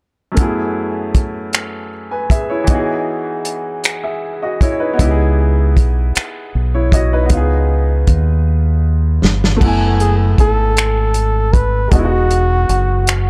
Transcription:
0.32 2.62 F#2 medium
0.32 2.63 A3 medium
0.37 2.65 B3 medium
0.37 1.90 E4 medium
0.37 kick medium
0.37 closed hi-hat medium
0.43 1.91 G#4 medium
1.14 kick medium
1.14 closed hi-hat soft
1.53 finger snap medium
1.53 closed hi-hat medium
2.11 2.30 B4 soft
2.11 2.29 G#5 soft
2.30 2.49 G#4 soft
2.30 2.49 E5 medium
2.30 kick medium
2.30 closed hi-hat medium
2.50 2.87 E4 soft
2.50 2.86 C#5 medium
2.64 4.93 E3 medium
2.64 4.92 B3 medium
2.64 kick medium
2.64 closed hi-hat medium
2.70 3.82 D#4 medium
2.70 3.84 F#4 medium
2.75 3.85 G#4 medium
3.45 closed hi-hat medium
3.84 finger snap medium
3.84 closed hi-hat medium
4.04 4.40 G#4 soft
4.04 4.40 E5 soft
4.42 4.61 F#4 soft
4.42 4.60 D#5 medium
4.61 4.80 E4 medium
4.61 4.80 C#5 medium
4.61 kick medium
4.61 closed hi-hat medium
4.80 4.95 D#4 soft
4.80 5.17 B4 medium
4.93 7.23 B3 medium
4.93 6.49 D#4 medium
4.99 5.77 C#2 medium
4.99 6.51 E4 medium
4.99 kick medium
4.99 closed hi-hat medium
5.05 5.09 G4 medium
5.11 6.56 G#4 medium
5.77 6.12 B1 medium
5.77 kick medium
5.77 closed hi-hat medium
6.15 finger snap medium
6.15 muted fingered electric bass stroke soft
6.15 closed hi-hat medium
6.55 7.31 B1 medium
6.75 6.92 E4 soft
6.75 6.92 C#5 medium
6.92 7.11 F#4 soft
6.92 7.11 D#5 medium
6.92 kick medium
6.92 closed hi-hat medium
7.13 7.29 D#4 soft
7.13 7.49 B4 medium
7.26 9.55 B3 medium
7.26 closed hi-hat medium
7.30 8.04 C#2 medium
7.30 9.57 D#4 medium
7.30 9.59 F4 medium
7.30 kick medium
7.37 9.60 G#4 medium
8.07 9.19 D#2 medium
8.07 kick medium
8.07 closed hi-hat soft
9.24 9.58 G1 medium
9.24 snare medium
9.44 snare medium
9.57 11.86 A3 medium
9.57 11.87 B3 medium
9.61 10.34 F#1 medium
9.61 11.89 E4 medium
9.61 kick medium
9.61 crash medium
9.68 11.91 G#5 medium
10.00 10.16 G#4 medium
10.00 closed hi-hat soft
10.38 11.88 G#1 medium
10.38 11.54 A4 medium
10.38 kick medium
10.38 closed hi-hat soft
10.77 finger snap loud
10.77 closed hi-hat medium
11.14 closed hi-hat soft
11.53 11.93 B4 medium
11.53 kick medium
11.53 closed hi-hat soft
11.87 13.29 G#3 medium
11.87 13.29 B3 medium
11.87 13.29 F#4 medium
11.91 12.65 E1 loud
11.91 13.29 D#4 medium
11.91 kick loud
11.91 closed hi-hat medium
11.99 12.02 E4 soft
12.05 13.29 F#4 medium
12.30 closed hi-hat soft
12.69 13.29 F#1 medium
12.69 closed hi-hat soft
13.07 finger snap loud
13.07 closed hi-hat medium

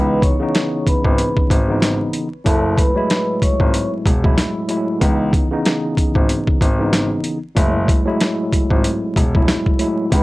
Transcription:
0.00 0.19 C#2 loud
0.00 0.36 C#3 medium
0.00 0.36 E3 medium
0.00 0.37 B3 medium
0.00 0.37 D#4 loud
0.00 0.19 B4 medium
0.00 0.20 B5 medium
0.22 0.82 C#5 medium
0.22 0.83 C#6 medium
0.22 kick loud
0.22 closed hi-hat medium
0.40 1.56 C#3 loud
0.40 1.57 E3 medium
0.40 1.57 B3 medium
0.40 1.58 D#4 loud
0.55 snare loud
0.55 closed hi-hat medium
0.87 1.34 B4 medium
0.87 1.34 B5 medium
0.87 kick medium
0.87 closed hi-hat medium
1.04 1.17 G#1 medium
1.04 kick medium
1.18 closed hi-hat medium
1.37 kick medium
1.50 1.95 G#1 medium
1.50 kick medium
1.50 closed hi-hat medium
1.68 2.26 C#3 medium
1.68 2.27 E3 medium
1.68 2.27 B3 medium
1.68 2.28 D#4 medium
1.82 snare loud
1.82 closed hi-hat loud
2.13 closed hi-hat medium
2.44 2.74 F#1 loud
2.44 2.91 A2 loud
2.44 2.92 F#3 medium
2.44 2.92 A3 medium
2.44 2.93 E4 loud
2.44 2.74 A4 loud
2.44 2.75 A5 medium
2.44 kick loud
2.44 closed hi-hat loud
2.77 3.38 B4 medium
2.77 3.38 B5 medium
2.77 kick loud
2.77 closed hi-hat medium
2.94 4.11 A2 medium
2.94 4.12 F#3 medium
2.94 4.12 G#3 medium
2.94 4.13 E4 loud
3.10 snare loud
3.10 closed hi-hat medium
3.42 3.89 C#5 medium
3.42 3.90 C#6 medium
3.42 kick medium
3.42 closed hi-hat medium
3.60 3.72 G#1 medium
3.60 kick medium
3.74 closed hi-hat medium
4.06 4.34 E1 medium
4.06 kick medium
4.06 closed hi-hat medium
4.23 4.66 A2 medium
4.23 4.66 F#3 medium
4.23 4.67 G#3 medium
4.23 4.67 E4 loud
4.23 kick medium
4.38 snare loud
4.38 closed hi-hat loud
4.68 4.98 A2 medium
4.68 4.99 F#3 medium
4.68 4.99 G#3 medium
4.68 5.00 E4 medium
4.68 closed hi-hat medium
5.00 5.30 C#2 loud
5.00 5.46 C#3 medium
5.00 5.47 E3 medium
5.00 5.47 B3 medium
5.00 5.48 D#4 loud
5.00 kick loud
5.00 closed hi-hat loud
5.33 kick loud
5.33 closed hi-hat medium
5.51 6.67 C#3 loud
5.51 6.67 E3 medium
5.51 6.68 B3 medium
5.51 6.68 D#4 loud
5.65 snare loud
5.65 closed hi-hat medium
5.97 kick medium
5.97 closed hi-hat medium
6.15 6.27 G#1 medium
6.15 kick medium
6.29 closed hi-hat medium
6.47 kick medium
6.61 7.06 G#1 loud
6.61 kick medium
6.61 closed hi-hat medium
6.78 7.37 C#3 medium
6.78 7.37 E3 medium
6.78 7.38 B3 medium
6.78 7.38 D#4 medium
6.93 snare loud
6.93 closed hi-hat loud
7.24 closed hi-hat medium
7.55 7.85 F#1 loud
7.55 8.02 A2 loud
7.55 8.02 F#3 medium
7.55 8.03 G#3 medium
7.55 8.03 E4 loud
7.55 kick loud
7.55 closed hi-hat loud
7.88 kick loud
7.88 closed hi-hat medium
8.05 9.22 A2 loud
8.05 9.22 F#3 medium
8.05 9.23 G#3 medium
8.05 9.23 E4 loud
8.20 snare loud
8.20 closed hi-hat medium
8.53 kick medium
8.53 closed hi-hat medium
8.70 8.83 G#1 medium
8.70 kick medium
8.84 closed hi-hat medium
9.16 9.45 E1 medium
9.16 kick medium
9.16 closed hi-hat medium
9.34 9.76 A2 medium
9.34 9.77 F#3 medium
9.34 9.77 G#3 medium
9.34 9.78 E4 loud
9.34 kick medium
9.48 snare loud
9.48 closed hi-hat loud
9.66 kick medium
9.78 10.09 A2 medium
9.78 10.09 F#3 medium
9.78 10.10 G#3 medium
9.78 10.10 E4 medium
9.78 closed hi-hat medium
10.10 10.23 C#2 medium
10.10 10.23 C#3 medium
10.10 10.23 E3 medium
10.10 10.23 B3 medium
10.10 10.23 D#4 loud
10.10 10.23 B4 medium
10.10 10.23 B5 medium
10.10 kick loud
10.10 closed hi-hat loud

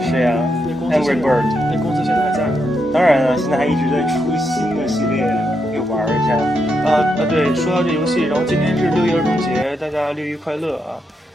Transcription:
0.04 1.21 E2 medium
0.04 0.23 E5 loud
0.22 0.34 B2 medium
0.22 0.38 E5 medium
0.34 0.51 E3 medium
0.34 0.66 G#5 medium
0.53 0.65 B2 soft
0.65 0.82 E3 soft
0.82 0.95 B3 medium
0.95 1.12 G#3 soft
1.12 1.25 B2 soft
1.25 2.42 D2 medium
1.25 1.57 A5 loud
1.42 1.55 A2 soft
1.55 1.72 D3 soft
1.55 1.72 F#5 medium
1.72 1.85 A2 soft
1.72 1.85 E5 medium
1.85 2.02 D3 soft
1.85 2.02 F#5 medium
2.01 2.15 A3 soft
2.01 2.36 F#5 loud
2.15 2.32 F#3 soft
2.33 2.46 A2 medium
2.33 2.48 D5 medium
2.46 3.63 D2 medium
2.46 2.59 E5 medium
2.59 2.65 D5 medium
2.63 2.76 B2 soft
2.63 2.78 C#5 medium
2.76 2.93 D3 medium
2.76 2.96 B4 medium
2.93 3.05 B2 soft
2.93 3.07 C#5 medium
3.06 3.23 D3 soft
3.06 3.23 C#5 medium
3.23 3.36 B3 medium
3.23 3.39 B4 medium
3.36 3.53 F#3 medium
3.36 3.56 C#5 medium
3.54 3.66 B2 soft
3.54 3.69 B4 medium
3.67 4.84 E2 medium
3.67 3.72 B5 medium
3.71 3.99 G#5 medium
3.85 3.97 B2 medium
3.97 4.14 E3 soft
3.97 4.16 F#5 medium
4.13 4.26 B2 soft
4.13 4.27 E5 medium
4.27 4.44 E3 medium
4.27 4.44 F#5 medium
4.44 4.57 B3 soft
4.44 4.73 F#5 medium
4.56 4.73 G#3 medium
4.71 4.87 B2 soft
4.71 4.77 E5 medium
4.75 4.90 D5 medium
4.86 6.04 A2 medium
4.86 4.93 F#5 medium
4.92 5.18 E5 medium
5.03 5.16 E3 soft
5.16 5.33 C#4 soft
5.16 5.49 F#5 medium
5.34 5.47 E3 soft
5.46 5.64 C#4 soft
5.46 5.54 F#5 medium
5.53 5.78 E5 medium
5.63 5.76 A4 soft
5.77 5.94 E4 medium
5.94 6.07 E3 medium
6.07 7.24 D2 medium
6.07 6.35 A4 medium
6.07 6.40 A5 loud
6.25 6.37 A2 soft
6.38 6.54 D3 medium
6.38 6.55 F#4 medium
6.38 6.57 F#5 loud
6.55 6.67 A2 soft
6.55 6.67 E4 medium
6.55 6.70 E5 medium
6.67 6.84 D3 medium
6.67 6.84 F#4 medium
6.67 6.85 F#5 medium
6.84 6.97 A3 medium
6.84 7.14 F#4 medium
6.84 7.13 F#5 loud
6.97 7.14 F#3 soft
7.15 7.27 A2 medium
7.15 7.29 D4 medium
7.15 7.30 D5 medium
7.28 8.44 E2 medium
7.28 7.45 E4 medium
7.28 7.46 E5 loud
7.45 7.58 B2 soft
7.45 7.57 C#4 medium
7.45 7.58 C#5 medium
7.57 7.75 E3 medium
7.57 7.75 B3 medium
7.57 7.76 B4 medium
7.75 7.87 B2 soft
7.75 7.87 C#4 medium
7.75 7.86 C#5 medium
7.87 8.04 E3 medium
7.87 8.06 C#4 medium
7.87 8.05 C#5 medium
8.04 8.17 B3 medium
8.04 8.18 B4 medium
8.17 8.34 G#3 medium
8.17 8.34 C#4 medium
8.17 8.36 C#5 medium
8.34 8.47 B2 medium
8.34 8.47 B3 medium
8.34 8.47 B4 medium
8.47 9.62 D2 medium
8.47 8.64 D4 medium
8.47 8.66 D5 medium
8.64 8.77 A2 medium
8.64 8.78 E4 medium
8.64 8.78 E5 medium
8.76 8.93 D3 soft
8.76 8.91 F#4 medium
8.76 8.96 F#5 medium
8.92 9.07 A2 soft
8.92 9.08 A4 medium
8.92 8.95 B4 medium
8.92 9.07 A5 medium
9.07 9.24 D3 medium
9.07 9.23 G#4 medium
9.07 9.26 G#5 medium
9.24 9.36 A3 medium
9.24 9.37 F#4 medium
9.24 9.37 F#5 medium
9.37 9.53 F#3 soft
9.37 9.54 F#4 medium
9.37 9.62 F#5 medium
9.54 9.62 A2 medium
9.54 9.62 F#4 medium

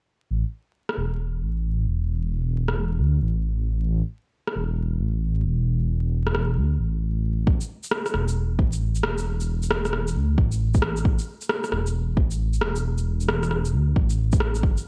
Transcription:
0.31 0.44 A1 medium
0.89 cross-stick soft
0.97 1.44 E1 medium
1.42 1.86 A1 loud
1.87 2.76 E1 medium
2.68 cross-stick soft
2.77 3.00 E1 medium
2.99 3.20 D2 medium
3.22 3.88 A1 medium
3.88 4.02 A1 medium
4.47 cross-stick soft
4.56 5.02 E1 medium
5.00 5.44 A1 loud
5.45 6.33 E1 medium
6.27 cross-stick soft
6.35 6.59 E1 medium
6.35 cross-stick medium
6.57 6.78 D2 medium
6.79 7.46 A1 loud
7.47 7.60 A1 medium
7.47 kick loud
7.61 shaker soft
7.83 shaker medium
7.91 cross-stick loud
8.06 cross-stick medium
8.06 shaker soft
8.14 8.61 E1 medium
8.14 cross-stick medium
8.28 shaker medium
8.59 9.03 A1 loud
8.59 kick loud
8.73 shaker medium
8.95 shaker soft
9.03 9.92 E1 medium
9.03 cross-stick loud
9.18 shaker medium
9.40 shaker soft
9.63 shaker medium
9.71 cross-stick loud
9.85 cross-stick soft
9.85 shaker soft
9.93 10.17 E1 medium
9.93 cross-stick medium
10.08 shaker medium
10.16 10.37 D2 medium
10.38 11.04 A1 medium
10.38 kick loud
10.52 shaker medium
10.74 kick loud
10.74 shaker soft
10.82 cross-stick loud
10.97 shaker medium
11.05 11.18 A1 loud
11.05 kick loud
11.19 shaker soft
11.41 shaker medium
11.49 cross-stick loud
11.64 cross-stick soft
11.64 shaker soft
11.72 12.18 E1 medium
11.72 cross-stick medium
11.87 shaker medium
12.17 12.61 A1 loud
12.17 kick loud
12.31 shaker medium
12.53 shaker soft
12.61 13.50 E1 medium
12.61 cross-stick loud
12.76 shaker medium
12.98 shaker soft
13.21 shaker medium
13.28 cross-stick loud
13.43 cross-stick soft
13.43 shaker soft
13.50 13.74 E1 medium
13.50 cross-stick medium
13.65 shaker soft
13.73 13.94 D2 medium
13.96 14.62 A1 loud
13.96 kick loud
14.10 shaker medium
14.32 kick loud
14.32 shaker soft
14.40 cross-stick loud
14.55 shaker medium
14.63 14.76 G1 medium
14.63 kick loud
14.77 shaker soft

